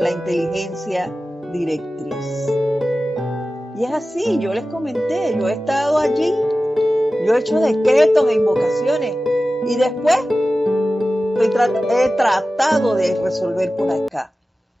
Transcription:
0, 0, Header, 1, 2, 480
1, 0, Start_track
1, 0, Tempo, 701754
1, 17, Time_signature, 6, 3, 24, 8
1, 2897, Tempo, 722022
1, 5777, Tempo, 695249
1, 9585, End_track
2, 0, Start_track
2, 0, Title_t, "Steel-string acoustic guitar"
2, 0, Program_c, 0, 25
2, 7, Note_on_c, 0, 71, 86
2, 11, Note_on_c, 0, 52, 68
2, 255, Note_on_c, 0, 67, 44
2, 488, Note_off_c, 0, 67, 0
2, 496, Note_on_c, 0, 67, 43
2, 704, Note_off_c, 0, 52, 0
2, 707, Note_off_c, 0, 67, 0
2, 723, Note_on_c, 0, 50, 61
2, 976, Note_on_c, 0, 66, 39
2, 1211, Note_off_c, 0, 66, 0
2, 1219, Note_on_c, 0, 66, 44
2, 1427, Note_off_c, 0, 66, 0
2, 1443, Note_on_c, 0, 73, 103
2, 1448, Note_off_c, 0, 50, 0
2, 1449, Note_off_c, 0, 71, 0
2, 1451, Note_on_c, 0, 49, 63
2, 1687, Note_off_c, 0, 73, 0
2, 1695, Note_on_c, 0, 69, 83
2, 1919, Note_off_c, 0, 69, 0
2, 1921, Note_on_c, 0, 71, 94
2, 2140, Note_off_c, 0, 49, 0
2, 2162, Note_on_c, 0, 47, 63
2, 2166, Note_off_c, 0, 71, 0
2, 2175, Note_on_c, 0, 67, 79
2, 2658, Note_on_c, 0, 64, 42
2, 2863, Note_off_c, 0, 47, 0
2, 2870, Note_off_c, 0, 64, 0
2, 2906, Note_on_c, 0, 45, 72
2, 3142, Note_on_c, 0, 62, 42
2, 3372, Note_on_c, 0, 71, 94
2, 3379, Note_off_c, 0, 62, 0
2, 3388, Note_on_c, 0, 62, 46
2, 3595, Note_off_c, 0, 62, 0
2, 3615, Note_off_c, 0, 45, 0
2, 3623, Note_on_c, 0, 45, 57
2, 3861, Note_off_c, 0, 67, 0
2, 3869, Note_on_c, 0, 67, 42
2, 4041, Note_off_c, 0, 67, 0
2, 4049, Note_on_c, 0, 67, 60
2, 4092, Note_off_c, 0, 71, 0
2, 4095, Note_on_c, 0, 69, 84
2, 4114, Note_on_c, 0, 61, 39
2, 4320, Note_off_c, 0, 61, 0
2, 4341, Note_off_c, 0, 67, 0
2, 4346, Note_off_c, 0, 45, 0
2, 4352, Note_on_c, 0, 50, 65
2, 4570, Note_off_c, 0, 69, 0
2, 4578, Note_on_c, 0, 69, 81
2, 4811, Note_off_c, 0, 69, 0
2, 4814, Note_on_c, 0, 71, 84
2, 5050, Note_off_c, 0, 71, 0
2, 5052, Note_on_c, 0, 69, 83
2, 5067, Note_on_c, 0, 57, 58
2, 5291, Note_off_c, 0, 69, 0
2, 5299, Note_on_c, 0, 69, 90
2, 5536, Note_off_c, 0, 69, 0
2, 5539, Note_on_c, 0, 74, 104
2, 5750, Note_off_c, 0, 57, 0
2, 5763, Note_off_c, 0, 50, 0
2, 5767, Note_off_c, 0, 74, 0
2, 5770, Note_on_c, 0, 50, 72
2, 5770, Note_on_c, 0, 71, 99
2, 6246, Note_off_c, 0, 71, 0
2, 6254, Note_on_c, 0, 71, 86
2, 6502, Note_on_c, 0, 59, 55
2, 6746, Note_on_c, 0, 62, 47
2, 6971, Note_off_c, 0, 71, 0
2, 6974, Note_on_c, 0, 69, 96
2, 7187, Note_off_c, 0, 59, 0
2, 7190, Note_off_c, 0, 62, 0
2, 7211, Note_off_c, 0, 50, 0
2, 7220, Note_on_c, 0, 55, 71
2, 7451, Note_off_c, 0, 69, 0
2, 7459, Note_on_c, 0, 69, 81
2, 7702, Note_on_c, 0, 71, 89
2, 7917, Note_on_c, 0, 67, 59
2, 7930, Note_off_c, 0, 69, 0
2, 7933, Note_on_c, 0, 74, 86
2, 7967, Note_off_c, 0, 74, 0
2, 7969, Note_on_c, 0, 76, 75
2, 8018, Note_off_c, 0, 76, 0
2, 8028, Note_on_c, 0, 74, 90
2, 8157, Note_off_c, 0, 71, 0
2, 8166, Note_on_c, 0, 71, 43
2, 8397, Note_off_c, 0, 74, 0
2, 8405, Note_on_c, 0, 74, 49
2, 8610, Note_off_c, 0, 67, 0
2, 8616, Note_off_c, 0, 71, 0
2, 8616, Note_off_c, 0, 74, 0
2, 8634, Note_on_c, 0, 45, 80
2, 8635, Note_off_c, 0, 55, 0
2, 8638, Note_on_c, 0, 61, 47
2, 8641, Note_on_c, 0, 73, 96
2, 8643, Note_on_c, 0, 69, 48
2, 8876, Note_off_c, 0, 69, 0
2, 8879, Note_on_c, 0, 69, 47
2, 9373, Note_off_c, 0, 61, 0
2, 9376, Note_on_c, 0, 61, 55
2, 9377, Note_off_c, 0, 69, 0
2, 9380, Note_on_c, 0, 69, 82
2, 9585, Note_off_c, 0, 45, 0
2, 9585, Note_off_c, 0, 61, 0
2, 9585, Note_off_c, 0, 69, 0
2, 9585, Note_off_c, 0, 73, 0
2, 9585, End_track
0, 0, End_of_file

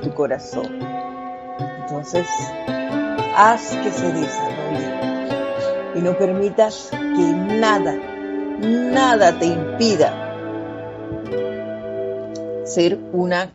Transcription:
0, 0, Header, 1, 2, 480
1, 0, Start_track
1, 0, Tempo, 784314
1, 28, Time_signature, 4, 2, 24, 8
1, 2908, Tempo, 811908
1, 4348, Tempo, 854701
1, 5308, Tempo, 899550
1, 7679, End_track
2, 0, Start_track
2, 0, Title_t, "Steel-string acoustic guitar"
2, 0, Program_c, 0, 25
2, 14, Note_on_c, 0, 50, 75
2, 319, Note_on_c, 0, 60, 46
2, 465, Note_off_c, 0, 50, 0
2, 493, Note_on_c, 0, 50, 71
2, 499, Note_on_c, 0, 66, 46
2, 944, Note_off_c, 0, 50, 0
2, 969, Note_off_c, 0, 66, 0
2, 972, Note_on_c, 0, 50, 76
2, 976, Note_on_c, 0, 66, 49
2, 1301, Note_off_c, 0, 66, 0
2, 1315, Note_on_c, 0, 69, 103
2, 1423, Note_off_c, 0, 50, 0
2, 1461, Note_on_c, 0, 50, 71
2, 1470, Note_off_c, 0, 69, 0
2, 1474, Note_on_c, 0, 64, 81
2, 1620, Note_off_c, 0, 60, 0
2, 1637, Note_on_c, 0, 60, 95
2, 1768, Note_on_c, 0, 57, 52
2, 1784, Note_off_c, 0, 60, 0
2, 1786, Note_on_c, 0, 62, 93
2, 1907, Note_off_c, 0, 50, 0
2, 1924, Note_off_c, 0, 57, 0
2, 1944, Note_off_c, 0, 64, 0
2, 1944, Note_on_c, 0, 45, 77
2, 1946, Note_off_c, 0, 62, 0
2, 1947, Note_on_c, 0, 69, 104
2, 2102, Note_off_c, 0, 69, 0
2, 2105, Note_on_c, 0, 64, 77
2, 2254, Note_on_c, 0, 55, 47
2, 2271, Note_on_c, 0, 60, 99
2, 2389, Note_off_c, 0, 45, 0
2, 2420, Note_off_c, 0, 60, 0
2, 2423, Note_on_c, 0, 45, 75
2, 2427, Note_on_c, 0, 60, 93
2, 2583, Note_off_c, 0, 64, 0
2, 2585, Note_on_c, 0, 69, 104
2, 2587, Note_off_c, 0, 60, 0
2, 2725, Note_off_c, 0, 55, 0
2, 2733, Note_on_c, 0, 55, 44
2, 2747, Note_off_c, 0, 69, 0
2, 2752, Note_on_c, 0, 64, 88
2, 2871, Note_off_c, 0, 45, 0
2, 2899, Note_on_c, 0, 45, 73
2, 2906, Note_on_c, 0, 60, 84
2, 3058, Note_off_c, 0, 60, 0
2, 3065, Note_on_c, 0, 60, 86
2, 3223, Note_off_c, 0, 60, 0
2, 3233, Note_on_c, 0, 61, 101
2, 3341, Note_off_c, 0, 45, 0
2, 3377, Note_off_c, 0, 55, 0
2, 3382, Note_on_c, 0, 45, 70
2, 3384, Note_off_c, 0, 64, 0
2, 3386, Note_on_c, 0, 55, 48
2, 3678, Note_off_c, 0, 55, 0
2, 3685, Note_on_c, 0, 55, 49
2, 3825, Note_off_c, 0, 45, 0
2, 3855, Note_on_c, 0, 40, 73
2, 3862, Note_off_c, 0, 55, 0
2, 3866, Note_off_c, 0, 61, 0
2, 4191, Note_on_c, 0, 62, 96
2, 4310, Note_off_c, 0, 40, 0
2, 4348, Note_on_c, 0, 40, 78
2, 4359, Note_on_c, 0, 64, 86
2, 4511, Note_off_c, 0, 64, 0
2, 4518, Note_on_c, 0, 67, 91
2, 4645, Note_on_c, 0, 56, 48
2, 4787, Note_off_c, 0, 40, 0
2, 4815, Note_off_c, 0, 62, 0
2, 4815, Note_on_c, 0, 40, 75
2, 4822, Note_on_c, 0, 62, 47
2, 5152, Note_off_c, 0, 67, 0
2, 5156, Note_on_c, 0, 64, 96
2, 5269, Note_off_c, 0, 40, 0
2, 5309, Note_off_c, 0, 62, 0
2, 5310, Note_on_c, 0, 42, 59
2, 5325, Note_on_c, 0, 62, 91
2, 5469, Note_off_c, 0, 62, 0
2, 5471, Note_on_c, 0, 59, 94
2, 5607, Note_off_c, 0, 42, 0
2, 5610, Note_on_c, 0, 44, 65
2, 5762, Note_off_c, 0, 56, 0
2, 5786, Note_off_c, 0, 44, 0
2, 5787, Note_off_c, 0, 59, 0
2, 5789, Note_off_c, 0, 64, 0
2, 5790, Note_on_c, 0, 45, 67
2, 5840, Note_on_c, 0, 52, 62
2, 5904, Note_on_c, 0, 57, 94
2, 6549, Note_off_c, 0, 57, 0
2, 6566, Note_on_c, 0, 67, 68
2, 6598, Note_on_c, 0, 71, 66
2, 6630, Note_on_c, 0, 76, 65
2, 7679, Note_off_c, 0, 45, 0
2, 7679, Note_off_c, 0, 52, 0
2, 7679, Note_off_c, 0, 67, 0
2, 7679, Note_off_c, 0, 71, 0
2, 7679, Note_off_c, 0, 76, 0
2, 7679, End_track
0, 0, End_of_file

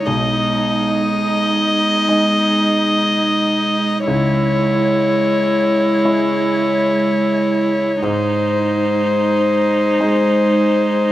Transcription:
0, 0, Header, 1, 6, 480
1, 0, Start_track
1, 0, Tempo, 1001669
1, 34, Time_signature, 4, 2, 24, 8
1, 1954, Tempo, 988468
1, 5370, End_track
2, 0, Start_track
2, 0, Title_t, "Violin"
2, 0, Program_c, 0, 40
2, 29, Note_on_c, 0, 75, 57
2, 1945, Note_off_c, 0, 75, 0
2, 1948, Note_on_c, 0, 73, 58
2, 3874, Note_on_c, 0, 72, 57
2, 3881, Note_off_c, 0, 73, 0
2, 5370, Note_off_c, 0, 72, 0
2, 5370, End_track
3, 0, Start_track
3, 0, Title_t, "Ambient pad"
3, 0, Program_c, 1, 92
3, 35, Note_on_c, 1, 63, 65
3, 35, Note_on_c, 1, 75, 61
3, 36, Note_on_c, 1, 56, 67
3, 1935, Note_off_c, 1, 56, 0
3, 1953, Note_off_c, 1, 63, 0
3, 1954, Note_off_c, 1, 75, 0
3, 1954, Note_on_c, 1, 64, 67
3, 1956, Note_on_c, 1, 56, 62
3, 1958, Note_on_c, 1, 73, 65
3, 3856, Note_off_c, 1, 56, 0
3, 3875, Note_off_c, 1, 64, 0
3, 3876, Note_off_c, 1, 73, 0
3, 3877, Note_on_c, 1, 56, 63
3, 3877, Note_on_c, 1, 72, 65
3, 3878, Note_on_c, 1, 63, 64
3, 5370, Note_off_c, 1, 56, 0
3, 5370, Note_off_c, 1, 63, 0
3, 5370, Note_off_c, 1, 72, 0
3, 5370, End_track
4, 0, Start_track
4, 0, Title_t, "Viola"
4, 0, Program_c, 2, 41
4, 35, Note_on_c, 2, 63, 60
4, 1934, Note_off_c, 2, 63, 0
4, 1953, Note_on_c, 2, 64, 68
4, 3855, Note_off_c, 2, 64, 0
4, 3873, Note_on_c, 2, 63, 67
4, 5370, Note_off_c, 2, 63, 0
4, 5370, End_track
5, 0, Start_track
5, 0, Title_t, "Grand piano"
5, 0, Program_c, 3, 0
5, 0, Control_c, 3, 64, 127
5, 33, Note_on_c, 3, 35, 63
5, 41, Control_c, 3, 64, 0
5, 133, Control_c, 3, 64, 127
5, 999, Note_on_c, 3, 56, 49
5, 1000, Note_on_c, 3, 63, 52
5, 1003, Note_on_c, 3, 75, 54
5, 1933, Note_off_c, 3, 35, 0
5, 1935, Note_off_c, 3, 56, 0
5, 1936, Note_off_c, 3, 63, 0
5, 1937, Note_off_c, 3, 75, 0
5, 1953, Note_on_c, 3, 37, 66
5, 1962, Control_c, 3, 64, 0
5, 2039, Control_c, 3, 64, 127
5, 2911, Note_on_c, 3, 56, 52
5, 2911, Note_on_c, 3, 64, 55
5, 2914, Note_on_c, 3, 73, 59
5, 3854, Note_off_c, 3, 56, 0
5, 3854, Note_off_c, 3, 64, 0
5, 3855, Note_off_c, 3, 37, 0
5, 3856, Note_off_c, 3, 73, 0
5, 3870, Note_on_c, 3, 44, 61
5, 3881, Control_c, 3, 64, 0
5, 3961, Control_c, 3, 64, 127
5, 4830, Note_on_c, 3, 56, 51
5, 4833, Note_on_c, 3, 63, 50
5, 4834, Note_on_c, 3, 72, 59
5, 5370, Note_off_c, 3, 44, 0
5, 5370, Note_off_c, 3, 56, 0
5, 5370, Note_off_c, 3, 63, 0
5, 5370, Note_off_c, 3, 72, 0
5, 5370, End_track
6, 0, Start_track
6, 0, Title_t, "Cello"
6, 0, Program_c, 4, 42
6, 36, Note_on_c, 4, 56, 67
6, 1935, Note_off_c, 4, 56, 0
6, 1948, Note_on_c, 4, 56, 74
6, 3852, Note_off_c, 4, 56, 0
6, 3875, Note_on_c, 4, 56, 68
6, 5370, Note_off_c, 4, 56, 0
6, 5370, End_track
0, 0, End_of_file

